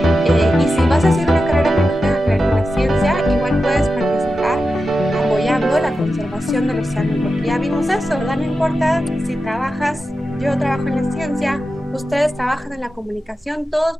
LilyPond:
<<
  \new Staff \with { instrumentName = "Grand piano" } { \time 4/4 \key g \major \tempo 4 = 121 << { r4. b''8 a''8 g''8 e''4 | r1 | r1 | r1 |
r1 | r1 | r1 | } \\ { <e' g' b' d''>8 <e' g' b' d''>16 <e' g' b' e''>4. r16 <e' g' b' e''>8 r16 <e' g' b' d''>8 r16 | <g' b' d''>8 r16 <g' b' e''>8. r16 <g' b' d''>8 <g' b' d''>8. r16 <g' b' d''>8 r16 | <fis' a' d''>8 r16 <fis' a' d''>8. r16 <fis' a' d''>8 <fis' a' d''>8. r16 <fis' a' c''>8 r16 | r1 |
r1 | r1 | r1 | } >> }
  \new Staff \with { instrumentName = "Synth pluck" } { \time 4/4 \key g \major e8 g8 d'8 e'8 e8 g8 d'8 e'8 | g8 r8 d'8 g'8 g8 b8 d'8 g'8 | fis8 r8 d'8 fis'8 fis8 a8 d'8 fis'8 | e8 r8 d'8 e'8 e8 g8 d'8 e'8 |
r1 | r1 | r1 | }
  \new Staff \with { instrumentName = "String machine" } { \time 4/4 \key g \major << { <g b d'>1 | <g b g'>1 | <fis a fis'>1 | <g b e'>1~ |
<g b e'>1 | <d g b g'>1~ | <d g b g'>1 | } \\ { d1 | d1~ | d1~ | d1~ |
d1 | r1 | r1 | } >> }
  \new Staff \with { instrumentName = "Analog synth bass" } { \clef bass \time 4/4 \key g \major e,16 r16 e,16 e,16 e,16 r16 e,16 e,16 e,16 r16 e,16 r16 e,16 r16 fis,16 r16 | g,,16 r16 g,,16 g,,16 g,,16 r16 g,,16 g,,16 g,,16 r16 g,,16 r16 g,,16 r16 a,,16 r16 | r1 | r1 |
r1 | r1 | r1 | }
>>